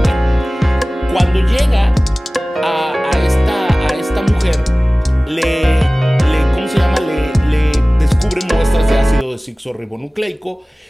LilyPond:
<<
  \new Staff \with { instrumentName = "Grand piano" } { \time 4/4 \key bes \minor \tempo 4 = 78 << { r2. <c'' f''>16 <bes' ees''>8 <aes' des''>16~ | <aes' des''>16 r2 r8. <bes' ees''>16 <c'' f''>16 <c'' ges''>16 <bes' ees''>16~ | <bes' ees''>16 r2. r8. | } \\ { <c' des' f' aes'>8 r16 <c' des' f' aes'>4.~ <c' des' f' aes'>16 r4. | <c' ees' ges' bes'>8 r16 <c' ees' ges' bes'>4.~ <c' ees' ges' bes'>16 r4. | <c' des' f' aes'>8 r16 <c' des' f' aes'>4.~ <c' des' f' aes'>16 r8 <a des' fes' aes'>8 <a des' fes' aes'>8 | } >> }
  \new Staff \with { instrumentName = "Analog synth bass" } { \clef bass \time 4/4 \key bes \minor bes,,8 r16 c,16 r16 bes,,16 bes,,8 bes,,8 aes,,16 r4 r16 | c,8 r16 aes,,16 r16 bes,,16 bes,,8 bes,,8 c,16 r16 c,16 c,16 c8 | bes,,8 r16 c,16 r16 bes,,16 bes,,8 bes,,8 aes,,16 r16 ges,,4 | }
  \new DrumStaff \with { instrumentName = "Drums" } \drummode { \time 4/4 <hh bd>8. bd16 <hh ss>8 <hh bd>8 hh8 <hh bd>32 hh32 hh32 hh32 <hh ss>4 | hh8. bd16 \tuplet 3/2 { <hh ss>16 r16 r16 <hh bd>16 hh16 hh16 } hh8 hh8 <hh ss>8 bd8 | <hh bd>8. bd16 <hh ss>8 <hh bd>8 hh8 <hh bd>32 hh32 hh32 hh32 <hh ss>4 | }
>>